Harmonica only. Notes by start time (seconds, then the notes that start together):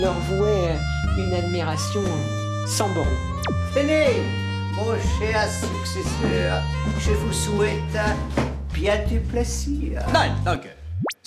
0.07 F5
0.40 D5
0.67 E5
0.75 F5
1.07 F5
1.73 D5
2.66 B4
2.73 C5
3.32 C#5
3.38 D5
3.71 D5
4.05 A#4
4.72 A#4
5.06 C5
5.74 C5
6.07 A#4
6.75 C5
7.08 A#4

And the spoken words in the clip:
leur vouait euh, une admiration euh, sans borne. Tenez, mon cher successeur, je vous souhaite bien du plaisir. Non, donc,